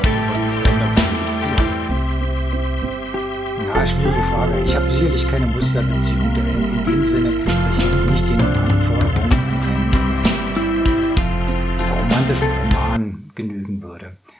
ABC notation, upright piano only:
X:1
M:6/8
L:1/8
Q:3/8=65
K:C
V:1 name="Upright piano"
A, E A, E A, E | C C C C3 | F, C F, C3 | C, G, _B, G,3 |
F, C F, C3 | C, G, C G,3 | F, C F, C3 |]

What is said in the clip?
Also wie verändert sich eine Beziehung? Ja, schwierige Frage. Ich habe sicherlich keine Musterbeziehung in, in dem Sinne, dass ich jetzt nicht den Anforderungen an einen, an einen äh, romantischen Roman genügen würde.